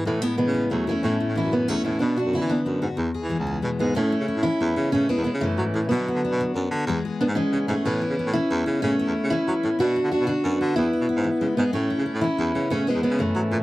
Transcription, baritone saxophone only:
\new Staff \with { instrumentName = "Baritone saxophone" } { \clef bass \time 12/8 \key a \major \tempo 4. = 123 a,8. r8 cis8. e,8 fis,16 r16 a,8 r16 a,8 fis,8. e,16 r16 a,8 | b,8. fis,8 e8. fis,8 gis,16 r16 e,8 r16 e8 cis,8. b,16 r16 gis,8 | a,8. cis16 r16 a,8 r16 e,8 cis8 cis8 r16 e,16 r16 cis8 r16 fis16 r16 a,16 r16 | b,8. d16 r16 b,8 r16 fis,8 d8 e,8 r8. gis,8 r16 cis16 r16 gis,16 r16 |
a,8. cis16 r16 a,8 r16 e,8 cis8 cis8 r16 e,16 r16 cis8 r16 fis16 r16 a,16 r16 | b,8. d16 r16 b,8 r16 fis,8 d8 e,8 r16 b,16 r16 gis,8 r16 cis16 r16 gis,16 r16 | a,8. cis16 r16 a,8 r16 e,8 cis8 cis8 r16 e,16 r16 cis8 r16 fis16 r16 bes,16 r16 | }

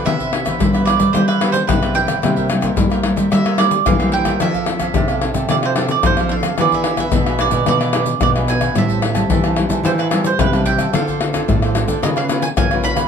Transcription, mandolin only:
\new Staff \with { instrumentName = "Mandolin" } { \time 4/4 \key c \major \tempo 4 = 110 e''4. d''8 c''16 b'8 c''16 b'8 g''8~ | g''4. r8 e''8 d''8 f''8 g''8 | e''2 d''16 c''8 d''16 c''8 f''8 | d''16 e''8 e''8. d''8 d''4 d''8 gis''8 |
e''2 c''16 b'8 c''16 b'8 g''8 | f''2 ees''16 f''8 aes''16 aes''8 b''8 | }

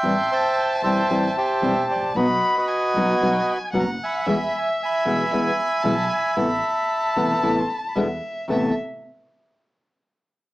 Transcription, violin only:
\new Staff \with { instrumentName = "Violin" } { \time 4/4 \key a \minor \tempo 4 = 114 a''1 | b''4 gis''2 fis''4 | e''2 gis''4 a''8 gis''8 | a''2. e''4 |
e''8 r2. r8 | }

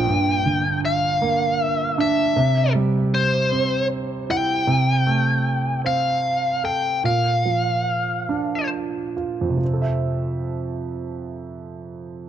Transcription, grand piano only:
\new Staff \with { instrumentName = "Grand piano" } { \time 6/8 \key f \major \tempo 4. = 51 g,8 d4 bes4 d'8 | c8 g4 c'4 e'8 | c8 a4 c'4 a'8 | bes,8 f4 d'4 f'8 |
<f, c f c' a' e''>2. | }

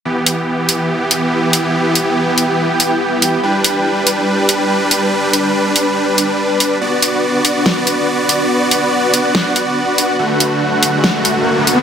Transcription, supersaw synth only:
\new Staff \with { instrumentName = "Supersaw synth" } { \time 4/4 \key e \minor \tempo 4 = 142 <e b g'>1~ | <e b g'>1 | <g d' b'>1~ | <g d' b'>1 |
<b fis' d''>1~ | <b fis' d''>1 | <d a fis'>1 | }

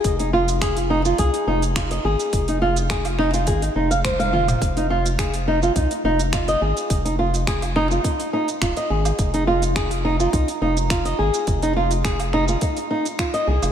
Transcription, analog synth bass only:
\new Staff \with { instrumentName = "Analog synth bass" } { \clef bass \time 4/4 \key f \minor \tempo 4 = 105 f,,2 c,16 r16 f,,4 aes,,16 r16 | f,,2 aes,,16 r16 f,,4. | f,,2 c,16 r16 f,,4 aes,,16 r16 | f,,2 r4 ees,,16 r16 aes,,16 r16 |
f,,2 c,16 r16 f,,4 aes,,16 r16 | f,,2 r4. c,16 f,,16 | }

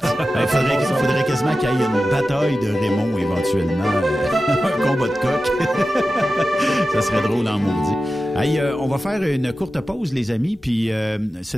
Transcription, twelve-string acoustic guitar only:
\new Staff \with { instrumentName = "Twelve-string acoustic guitar" } { \time 12/8 \key d \mixolydian \tempo 4. = 127 <d a c' fis' a'>16 <c' fis' a'>8 <c' fis' a'>16 <a c' fis' a'>8 <d a c' fis' a'>16 <c' fis' a'>8 <c' fis' a'>16 <a c' fis' a'>8 <d a c' fis' a'>16 <c' fis' a'>8 <c' fis' a'>16 <a c' fis' a'>8 <d a c' fis' a'>16 <c' fis' a'>8 <c' fis' a'>16 <a c' fis' a'>8 | <g d' g' b'>16 <d' g' b'>8 <d' g' b'>16 <g d' g' b'>8 <g d' g' b'>16 <d' g' b'>8 <d' g' b'>16 <g d' g' b'>8 <g d' g' b'>16 <d' g' b'>8 <d' g' b'>16 <g d' g' b'>8 <g d' g' b'>16 <d' g' b'>8 <d' g' b'>16 <g d' g' b'>8 | <d a c' fis' a'>16 <c' fis' a'>8 <c' fis' a'>16 <a c' fis' a'>8 <d a c' fis' a'>16 <c' fis' a'>8 <c' fis' a'>16 <a c' fis' a'>8 <d a c' fis' a'>16 <c' fis' a'>8 <c' fis' a'>16 <a c' fis' a'>8 <d a c' fis' a'>16 <c' fis' a'>8 <c' fis' a'>16 <a c' fis' a'>8 | <d g c' g' a'>16 <c' g' a'>8 <c' g' a'>16 <g c' g' a'>8 <d g c' g' a'>16 <c' g' a'>8 <c' g' a'>16 <g c' g' a'>8 <d g c' g' a'>16 <c' g' a'>8 <c' g' a'>16 <g c' g' a'>8 <d g c' g' a'>16 <c' g' a'>8 <c' g' a'>16 <g c' g' a'>8 |
<d a d' fis' a'>1.~ | <d a d' fis' a'>1. | }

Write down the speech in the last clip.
Il faudrait, bon, quasiment qu'il y ait une bataille de Raymond éventuellement, euh, un combat de coq. ça serait drôle en maudit. Hey, euh, on va faire une courte pause les amis, puis euh, c'est